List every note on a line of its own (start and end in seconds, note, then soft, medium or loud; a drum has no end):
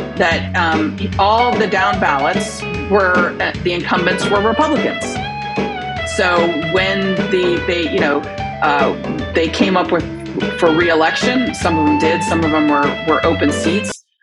0.00 0.25 D2 medium
0.00 0.14 B3 medium
0.00 0.14 E4 medium
0.00 0.14 F#4 medium
0.00 0.14 G4 medium
0.00 0.14 C#5 loud
0.00 0.82 E5 loud
0.17 kick medium
0.17 snare soft
0.17 ride medium
0.31 0.65 F#2 loud
0.31 kick loud
0.31 snare soft
0.31 ride medium
0.57 snare soft
0.57 ride medium
0.72 0.93 G2 loud
0.72 snare loud
0.72 ride medium
0.98 1.14 F#2 medium
0.98 snare soft
0.98 ride medium
1.12 1.46 E1 loud
1.12 kick loud
1.12 snare soft
1.12 ride medium
1.38 1.53 F#5 loud
1.38 snare soft
1.38 ride medium
1.51 1.86 A1 loud
1.51 1.75 B3 medium
1.51 1.75 D4 medium
1.51 1.75 F#4 medium
1.51 1.75 G#4 medium
1.51 1.75 C#5 medium
1.51 1.66 E5 loud
1.51 snare loud
1.51 ride medium
1.67 1.80 C#5 medium
1.78 1.95 F#5 loud
1.78 kick medium
1.78 snare soft
1.78 ride medium
1.93 2.26 C#2 loud
1.93 2.07 E5 loud
1.93 kick loud
1.93 snare soft
1.93 ride loud
2.08 2.20 C#5 loud
2.19 2.33 F#5 medium
2.19 snare soft
2.19 ride medium
2.33 2.54 D2 loud
2.33 2.48 E5 medium
2.33 snare loud
2.33 ride medium
2.48 2.61 C#5 medium
2.59 2.71 C#2 medium
2.59 3.39 G#4 loud
2.59 snare soft
2.59 ride medium
2.74 3.07 E1 loud
2.74 kick loud
2.74 snare soft
2.74 ride medium
3.00 snare soft
3.00 ride medium
3.13 3.48 A1 loud
3.13 3.36 B3 medium
3.13 3.37 D4 medium
3.13 3.37 F#4 medium
3.13 3.37 G#4 medium
3.13 3.37 C#5 medium
3.13 snare loud
3.13 ride medium
3.40 kick medium
3.40 snare soft
3.40 ride medium
3.54 3.88 C#2 loud
3.54 kick loud
3.54 snare soft
3.54 ride loud
3.80 snare soft
3.80 ride medium
3.95 4.16 D2 medium
3.95 4.22 B4 loud
3.95 snare medium
4.10 snare medium
4.20 4.33 C#2 loud
4.20 4.33 E3 medium
4.20 4.33 B3 medium
4.20 4.33 D4 medium
4.20 4.34 F#4 medium
4.20 4.34 G#4 medium
4.20 4.36 A#4 medium
4.20 4.34 D5 medium
4.20 snare loud
4.35 4.69 E1 medium
4.35 4.61 D5 medium
4.35 kick loud
4.35 snare soft
4.35 ride medium
4.61 4.76 D5 medium
4.61 snare soft
4.61 ride medium
4.75 5.09 A1 loud
4.75 4.88 E5 loud
4.75 snare loud
4.75 ride medium
4.91 5.04 E5 loud
5.01 5.14 B3 medium
5.01 5.14 D4 medium
5.01 5.14 F#4 medium
5.01 5.15 G#4 medium
5.01 5.15 C#5 medium
5.01 5.16 G5 loud
5.01 kick medium
5.01 snare soft
5.01 ride medium
5.16 5.49 C#2 medium
5.16 5.76 G#5 loud
5.16 kick loud
5.16 snare soft
5.16 ride medium
5.42 snare soft
5.42 ride medium
5.56 5.78 D2 loud
5.56 5.79 B3 medium
5.56 5.79 D4 medium
5.56 5.79 F#4 medium
5.56 5.79 G#4 medium
5.56 5.80 C#5 medium
5.56 snare loud
5.56 ride medium
5.76 5.99 F#5 loud
5.81 5.94 C#2 medium
5.81 snare soft
5.81 ride medium
5.96 6.30 E1 medium
5.96 6.24 E5 loud
5.96 kick loud
5.96 snare soft
5.96 ride medium
6.22 6.37 G#5 medium
6.22 snare soft
6.22 ride medium
6.36 6.70 A1 medium
6.36 6.62 E5 medium
6.36 snare loud
6.36 ride medium
6.62 7.00 E5 medium
6.62 kick medium
6.62 snare soft
6.62 ride medium
6.76 7.10 C#2 loud
6.76 kick loud
6.76 snare soft
6.76 ride medium
7.02 7.19 D5 medium
7.02 snare soft
7.02 ride medium
7.17 7.39 D2 medium
7.17 7.44 B4 medium
7.17 snare loud
7.17 ride medium
7.42 7.55 C#2 medium
7.42 7.56 B3 medium
7.42 7.56 D4 medium
7.42 7.56 F#4 medium
7.42 7.56 G#4 medium
7.42 7.82 B4 medium
7.42 7.56 C#5 medium
7.42 snare soft
7.42 ride medium
7.57 7.91 E1 medium
7.57 kick loud
7.57 snare soft
7.57 ride medium
7.83 7.98 E5 loud
7.83 snare soft
7.83 ride medium
7.97 8.31 A1 medium
7.97 8.21 B3 medium
7.97 8.21 D4 medium
7.97 8.21 F#4 medium
7.97 8.21 G#4 medium
7.97 8.21 C#5 medium
7.97 snare loud
7.97 ride medium
8.12 8.25 G5 medium
8.23 8.38 D5 medium
8.23 kick medium
8.23 snare soft
8.23 ride medium
8.38 8.72 C#2 medium
8.38 8.53 G5 medium
8.38 kick loud
8.38 snare soft
8.38 ride medium
8.53 8.66 E5 medium
8.64 8.79 B4 medium
8.64 snare soft
8.64 ride medium
8.79 9.00 D2 medium
8.79 8.93 E5 medium
8.79 snare loud
8.79 ride medium
8.93 9.06 D5 medium
9.03 9.16 C#2 medium
9.03 9.17 B3 medium
9.03 9.17 D4 medium
9.03 9.17 F#4 medium
9.03 9.19 G4 medium
9.03 9.17 G#4 medium
9.03 9.18 C#5 medium
9.03 snare soft
9.03 ride medium
9.18 9.53 E1 medium
9.18 9.33 D5 medium
9.18 kick loud
9.18 snare soft
9.18 ride medium
9.34 9.46 B4 medium
9.45 9.59 E4 medium
9.45 snare soft
9.45 ride medium
9.58 9.93 A1 medium
9.58 9.82 B3 medium
9.58 9.82 D4 medium
9.58 10.31 E4 loud
9.58 9.82 F#4 medium
9.58 9.82 G#4 medium
9.58 9.82 C#5 medium
9.58 snare loud
9.58 ride medium
9.85 kick medium
9.85 snare soft
9.85 ride medium
10.00 10.33 C#2 medium
10.00 kick loud
10.00 snare soft
10.00 ride medium
10.26 snare soft
10.26 ride medium
10.40 10.61 D2 medium
10.40 10.67 B4 medium
10.40 snare loud
10.40 ride medium
10.64 10.78 C#2 medium
10.64 10.78 B3 medium
10.64 10.78 E4 medium
10.64 10.79 F#4 medium
10.64 10.79 G4 medium
10.64 10.79 A4 medium
10.64 10.82 A#4 medium
10.64 snare soft
10.64 ride medium
10.80 11.14 A1 medium
10.80 10.89 C#5 medium
10.80 kick loud
10.80 snare soft
10.80 ride medium
11.06 11.22 C#5 medium
11.06 snare soft
11.06 ride medium
11.21 11.54 D2 medium
11.21 11.35 E5 loud
11.21 snare loud
11.21 ride medium
11.36 11.49 E5 medium
11.46 11.62 G5 medium
11.46 kick medium
11.46 snare soft
11.46 ride medium
11.61 11.95 F#2 medium
11.61 12.39 A5 loud
11.61 kick loud
11.61 snare soft
11.61 ride medium
11.86 12.00 B3 medium
11.86 12.00 E4 medium
11.86 12.00 F#4 medium
11.86 12.00 G4 medium
11.86 12.00 C#5 medium
11.86 snare soft
11.86 ride medium
12.01 12.23 G2 medium
12.01 snare loud
12.01 ride medium
12.27 12.44 F#2 medium
12.27 12.40 A3 medium
12.27 12.40 C4 medium
12.27 12.41 E4 medium
12.27 12.41 G4 medium
12.27 12.41 C5 medium
12.27 snare soft
12.27 ride medium
12.42 12.76 A1 medium
12.42 12.67 E5 medium
12.42 kick loud
12.42 snare soft
12.42 ride medium
12.68 12.82 A5 medium
12.68 snare soft
12.68 ride medium
12.83 13.16 D2 medium
12.83 13.08 E5 medium
12.83 snare loud
12.83 ride medium
13.08 13.49 E5 medium
13.08 kick medium
13.08 snare soft
13.08 ride medium
13.23 13.57 F#2 medium
13.23 kick loud
13.23 snare soft
13.23 ride medium
13.48 13.62 A3 medium
13.48 13.62 C4 medium
13.48 13.62 E4 medium
13.48 13.62 G4 medium
13.48 13.62 B4 medium
13.48 13.64 D5 medium
13.48 snare soft
13.48 ride medium
13.64 13.85 G2 loud
13.64 13.88 C5 medium
13.64 snare loud
13.64 ride medium